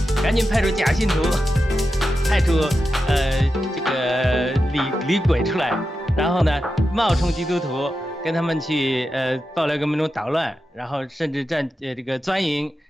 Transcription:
Already playing: ambient pad G4 D5, string machine G4 G5, harp B4 E5
0.00 ambient pad B5
0.08 sub bass G1, harp A4, cross-stick, closed hi-hat, shaker
0.17 synth stab G3 B3 F#4 A4, clap, shaker
0.31 ambient pad A5, shaker
0.40 sub bass D1, open hi-hat, shaker
0.53 kick, closed hi-hat, shaker
0.63 synth stab G3 B3 F#4 A4, harp A4, shaker
0.78 closed hi-hat
0.86 sub bass G1, synth stab G3 B3 F#4 A4, harp A4, kick, open hi-hat, shaker
1.00 closed hi-hat, shaker
1.09 clap, shaker
1.24 sub bass F1, synth stab G3 B3 F#4 A4, harp G4, closed hi-hat, shaker
1.32 ambient pad F4, open hi-hat, shaker
1.46 closed hi-hat, shaker
1.55 sub bass F1, harp C5, ambient pad C5 G5, kick, shaker
1.70 synth stab F3 A3 E4 G4, shaker
1.79 open hi-hat, shaker
1.92 sub bass F1, cross-stick, closed hi-hat, shaker
2.02 synth stab F3 A3 E4 G4, clap, shaker
2.16 shaker
2.25 sub bass C2, harp C5, open hi-hat, shaker
2.39 kick, closed hi-hat, shaker
2.47 synth stab F3 A3 E4 G4, shaker
2.61 closed hi-hat, shaker
2.71 sub bass F1, synth stab F3 A3 E4 G4, kick, open hi-hat, shaker
2.85 closed hi-hat, shaker
2.94 clap, shaker
3.08 sub bass F1, synth stab F3 A3 E4 G4, kick, closed hi-hat, shaker
3.16 open hi-hat, shaker
3.31 closed hi-hat, shaker
3.40 ambient pad G4, kick
3.55 synth stab G3 B3 F#4 A4, ambient pad D5, open hi-hat
3.63 open hi-hat
3.78 cross-stick, closed hi-hat
3.86 synth stab G3 B3 F#4 A4, clap
4.09 open hi-hat
4.14 ambient pad B5
4.24 kick, closed hi-hat
4.33 synth stab G3 B3 F#4 A4
4.47 closed hi-hat
4.55 synth stab G3 B3 F#4 A4, kick, open hi-hat
4.70 closed hi-hat
4.79 clap
4.93 synth stab G3 B3 F#4 A4, closed hi-hat
5.02 ambient pad F4, open hi-hat
5.16 closed hi-hat
5.22 ambient pad C5, kick
5.39 synth stab F3 A3 E4 G4
5.48 open hi-hat
5.62 cross-stick, closed hi-hat
5.71 synth stab F3 A3 E4 G4, clap
5.94 open hi-hat
6.08 kick, closed hi-hat
6.17 synth stab F3 A3 E4 G4
6.31 closed hi-hat
6.40 synth stab F3 A3 E4 G4, kick
6.55 closed hi-hat
6.63 clap, open hi-hat
6.78 synth stab F3 A3 E4 G4, kick
6.86 open hi-hat
7.01 closed hi-hat
7.09 sub bass G1, synth stab G3 B3 F#4 A4, ambient pad G4, kick, crash
7.18 ambient pad D5
7.25 ambient pad A5
7.31 ambient pad B5

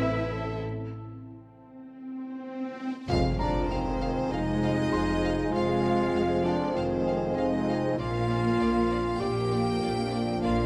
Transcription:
Already playing: double bass section A1, viola section C4 A4, ambient pad C4 E4 A5, cello section E4, violin section E5
0.02 violin section B4, grand piano E5 E6
0.32 violin section A4
0.63 swell
3.08 double bass section F1, cello section F2, trombone section F2 G#3, french horn section C4 F4, ambient pad F4 C5 G#5, violin section F5, impact
3.38 viola section F3, clarinet D4, violin section D5 F5, grand piano A#5
3.69 double bass section F1, cello section F2, viola section D#3, clarinet C4, violin section C5 F5
4.01 violin section F5
4.31 double bass section F1, cello section F2, viola section G#3, clarinet D#4, violin section D#5 F5
4.63 violin section F5
4.92 double bass section F1, cello section F2, violin section F5, grand piano C6
5.24 violin section F5
5.52 double bass section F1, cello section F2, viola section G#3, clarinet F4, violin section F5
5.85 violin section F5
6.14 double bass section F1, cello section F2, violin section F5
6.44 viola section F3, clarinet D4, violin section D5 F5
6.75 double bass section F1, cello section F2, viola section D#3, clarinet C4, violin section C5 F5
7.07 violin section F5
7.36 double bass section F1, cello section F2, viola section G#3, clarinet D#4, violin section D#5 F5
7.69 violin section F5
7.97 double bass section A#1, trombone section F2 F3, cello section A#2, viola section A#3, french horn section D4 F4, clarinet F4, ambient pad F4 D5 F5, violin section D5 F5
8.30 violin section D5
8.60 double bass section A#1, cello section A#2, violin section D5
8.91 violin section D5
9.20 double bass section A#1, cello section A#2, viola section A#3, clarinet G4, violin section D5 G5
9.52 violin section D5
9.82 double bass section A#1, cello section A#2, violin section D5
10.12 violin section D5
10.43 double bass section A#1, cello section A#2, viola section A#3, clarinet F4, violin section D5 F5

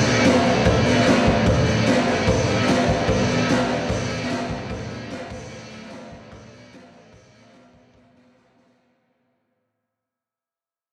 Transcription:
Already playing: overdriven electric guitar D3 F#3 A3 D4, lead electric guitar D5
0.04 picked electric bass B2, crash
0.21 picked electric bass F#2, overdriven electric guitar D3, lead electric guitar B4, crash
0.26 overdriven electric guitar F#3 A3, snare
0.30 overdriven electric guitar D4, lead electric guitar C#5
0.45 picked electric bass B1, overdriven electric guitar A3 D4, crash
0.50 overdriven electric guitar F#3
0.61 lead electric guitar D5
0.65 picked electric bass D2, overdriven electric guitar D3 F#3 A3, kick, crash
0.70 overdriven electric guitar D4, lead electric guitar E5
0.82 picked electric bass B2, overdriven electric guitar D4, lead electric guitar D5, crash
0.87 overdriven electric guitar F#3 A3, snare
0.98 snare
1.06 picked electric bass D2, overdriven electric guitar D3 F#3 A3, snare, crash
1.11 overdriven electric guitar D4
1.26 picked electric bass D2, overdriven electric guitar A3 D4, kick, crash
1.31 overdriven electric guitar F#3
1.46 picked electric bass B1, kick, crash
1.66 picked electric bass A2, crash
1.86 picked electric bass D2, overdriven electric guitar D3 F#3 A3, snare, crash
1.91 overdriven electric guitar D4
2.05 picked electric bass F#1, overdriven electric guitar A3 D4, crash
2.10 overdriven electric guitar F#3
2.23 overdriven electric guitar G2, lead electric guitar E5
2.27 picked electric bass G1, overdriven electric guitar D3 G3 B3, kick, crash
2.31 overdriven electric guitar D4
2.47 picked electric bass G1, overdriven electric guitar B3 D4, crash
2.52 overdriven electric guitar G3
2.60 snare
2.64 picked electric bass G1, overdriven electric guitar G2, lead electric guitar D5, crash
2.69 overdriven electric guitar D3 G3 B3 D4, snare
2.84 lead electric guitar D5
2.88 picked electric bass G1, overdriven electric guitar B3 D4, kick, crash
2.93 overdriven electric guitar G3
3.05 picked electric bass G1, lead electric guitar D5, kick, crash
3.28 picked electric bass E2, crash
3.46 overdriven electric guitar D3, lead electric guitar B4, crash
3.50 picked electric bass B1, overdriven electric guitar G3 B3 D4, snare
3.67 overdriven electric guitar D4, lead electric guitar D5, crash
3.71 picked electric bass E1, overdriven electric guitar G3 B3
3.88 picked electric bass G1, overdriven electric guitar G2 D3 G3 B3, lead electric guitar D5, kick, crash
3.93 overdriven electric guitar D4
4.08 picked electric bass E2, overdriven electric guitar B3 D4, lead electric guitar E5, crash
4.14 overdriven electric guitar G3
4.22 snare
4.29 picked electric bass G1, overdriven electric guitar G2 D3 G3, snare, crash
4.33 overdriven electric guitar B3 D4
4.49 picked electric bass G1, overdriven electric guitar B3 D4, kick, crash
4.54 overdriven electric guitar G3
4.70 picked electric bass E1, kick, crash
4.90 picked electric bass D2, crash
5.10 picked electric bass G1, overdriven electric guitar D3 G3 B3, snare, crash
5.15 overdriven electric guitar D4
5.30 picked electric bass D2, overdriven electric guitar F#3 A3 D4, kick, crash
5.34 overdriven electric guitar D3
5.50 picked electric bass D2, overdriven electric guitar D3 F#3, lead electric guitar E5, crash
5.55 overdriven electric guitar A3 D4
5.70 picked electric bass D2, overdriven electric guitar A3 D4, crash
5.75 overdriven electric guitar F#3
5.82 snare
5.90 picked electric bass D2, overdriven electric guitar D3 F#3 A3, lead electric guitar D5, snare, crash
5.95 overdriven electric guitar D4
6.11 picked electric bass D2, overdriven electric guitar A3 D4, kick, crash
6.16 overdriven electric guitar F#3
6.31 picked electric bass D2, lead electric guitar D5, kick, crash
6.51 picked electric bass B2, crash
6.71 picked electric bass F#2, overdriven electric guitar D3 F#3 A3, snare, crash
6.76 overdriven electric guitar D4
6.90 picked electric bass A1, overdriven electric guitar D4, crash
6.94 overdriven electric guitar F#3 A3, lead electric guitar D#5
7.11 picked electric bass B1, overdriven electric guitar B2 F#3 B3, kick, crash
7.15 overdriven electric guitar D#4
7.32 picked electric bass A2, overdriven electric guitar B3 D#4, crash
7.36 overdriven electric guitar F#3, snare
7.45 snare
7.51 picked electric bass B1, overdriven electric guitar B2 F#3 B3, snare, crash
7.56 overdriven electric guitar D#4
7.71 picked electric bass B1, overdriven electric guitar B3 D#4, kick, crash
7.76 overdriven electric guitar F#3
7.94 picked electric bass A1, kick, snare
8.13 picked electric bass F#2, snare
8.26 snare
8.33 picked electric bass B1, overdriven electric guitar B2 F#3 B3, snare
8.38 overdriven electric guitar D#4
8.53 picked electric bass B1, overdriven electric guitar B3 D#4, snare
8.58 overdriven electric guitar F#3
8.66 snare

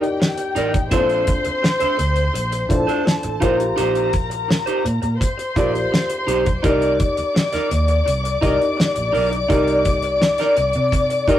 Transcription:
Already playing: fingered electric bass C3, grand piano D#4 G4 A#4 D5, string section G4 G5
0.02 muted clean electric guitar stroke, closed hi-hat
0.20 muted clean electric guitar stroke, snare
0.38 muted clean electric guitar stroke, closed hi-hat
0.55 fingered electric bass A1, clean electric guitar D#4 A#4 D5, closed hi-hat
0.73 muted clean electric guitar stroke, kick, closed hi-hat
0.91 fingered electric bass A#1, grand piano C4 F4 A4 C5, clean electric guitar D4 A4 C5, string section C5 C6, kick, closed hi-hat
0.97 grand piano D4
1.10 closed hi-hat
1.27 kick, closed hi-hat
1.44 muted clean electric guitar stroke, muted fingered electric bass stroke, closed hi-hat
1.62 muted clean electric guitar stroke, snare
1.80 clean electric guitar D4 A4 C5, muted fingered electric bass stroke, closed hi-hat
1.98 fingered electric bass D2, muted clean electric guitar stroke, closed hi-hat
2.16 muted clean electric guitar stroke, closed hi-hat
2.34 fingered electric bass A#1, muted clean electric guitar stroke, closed hi-hat
2.52 muted clean electric guitar stroke, closed hi-hat
2.69 fingered electric bass A#1, grand piano D4 F4 A4 C5, string section A4 A5, kick, closed hi-hat
2.87 clean electric guitar D4 A4 C5, closed hi-hat
3.05 muted clean electric guitar stroke, snare
3.23 fingered electric bass A1, muted clean electric guitar stroke, closed hi-hat
3.40 fingered electric bass A#1, clean electric guitar D#4 G4 C5, grand piano F4 G4 A#4 C5, string section A#4 A#5, kick, closed hi-hat
3.59 muted clean electric guitar stroke, closed hi-hat
3.76 fingered electric bass A#1, clean electric guitar D#4 G4 C5, closed hi-hat
3.95 closed hi-hat
4.13 kick, closed hi-hat
4.30 muted clean electric guitar stroke, closed hi-hat
4.48 muted clean electric guitar stroke, snare
4.66 clean electric guitar D#4 G4 C5, closed hi-hat
4.84 fingered electric bass A#2, muted clean electric guitar stroke, closed hi-hat
5.02 fingered electric bass A#2, muted clean electric guitar stroke, closed hi-hat
5.20 string section C5 C6, muted clean electric guitar stroke, kick, closed hi-hat
5.38 muted clean electric guitar stroke, closed hi-hat
5.56 fingered electric bass A#1, clean electric guitar D#4 G4 D5, grand piano F4 G4 A#4 D5, kick, closed hi-hat
5.74 muted clean electric guitar stroke, closed hi-hat
5.92 muted clean electric guitar stroke, snare
6.09 muted clean electric guitar stroke, closed hi-hat
6.27 fingered electric bass B1, clean electric guitar D#4 G4 C5, closed hi-hat
6.45 muted clean electric guitar stroke, kick, closed hi-hat
6.63 fingered electric bass C2, clean electric guitar D#4 A#4 D5, grand piano D#4 G4 A#4 D5, string section D5 D6, kick, closed hi-hat
6.82 closed hi-hat
7.00 kick, closed hi-hat
7.17 muted clean electric guitar stroke, muted fingered electric bass stroke, closed hi-hat
7.34 muted clean electric guitar stroke, snare
7.52 clean electric guitar D#4 A#4 D5, muted fingered electric bass stroke, snare, closed hi-hat
7.71 fingered electric bass D#2, muted clean electric guitar stroke, closed hi-hat
7.88 muted clean electric guitar stroke, closed hi-hat
8.06 fingered electric bass C2, muted clean electric guitar stroke, closed hi-hat
8.24 muted clean electric guitar stroke, closed hi-hat
8.41 fingered electric bass C2, clean electric guitar D#4 A#4 D#5, grand piano D#4 G4 A#4 D5, kick, closed hi-hat
8.59 muted clean electric guitar stroke, closed hi-hat
8.77 muted clean electric guitar stroke, snare
8.95 fingered electric bass A#1, muted clean electric guitar stroke, closed hi-hat
9.12 fingered electric bass B1, clean electric guitar D#4 A#4 D5, open hi-hat
9.30 muted clean electric guitar stroke, closed hi-hat
9.49 fingered electric bass C2, grand piano D#4 G4 A#4 D5, clean electric guitar D#4 A#4 D5, kick, closed hi-hat
9.67 closed hi-hat
9.85 kick, closed hi-hat
10.02 muted clean electric guitar stroke, closed hi-hat
10.21 muted clean electric guitar stroke, snare
10.38 clean electric guitar D#4 A#4 D5, snare, closed hi-hat
10.57 fingered electric bass C2, muted clean electric guitar stroke, closed hi-hat
10.73 fingered electric bass C3, muted clean electric guitar stroke, closed hi-hat
10.92 muted clean electric guitar stroke, kick, closed hi-hat
11.10 muted clean electric guitar stroke, closed hi-hat
11.28 grand piano D#4 G4 A#4 D5, clean electric guitar D#4 A#4 D#5, kick, closed hi-hat

